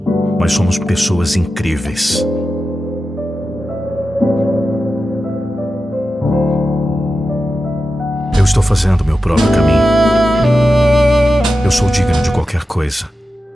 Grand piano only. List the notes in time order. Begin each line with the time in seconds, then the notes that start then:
0.06 G2 D3 A3 F#4 B4
2.10 E2 E3 G#3
2.14 D4 C5
3.17 D5
3.69 E5
4.20 A2 E3 G3 C4 B4
5.24 E5
5.58 D5
5.92 C5
6.21 D2 D3
6.27 F#3 E4
6.32 C5
7.29 D5
7.64 E5
8.00 F#5
9.32 E3 A3
9.37 B3 D4
9.43 G4
10.04 A3 B3 F#4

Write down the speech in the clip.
mas somos pessoas incríveis. Eu estou fazendo meu próprio caminho. Eu sou digno de qualquer coisa.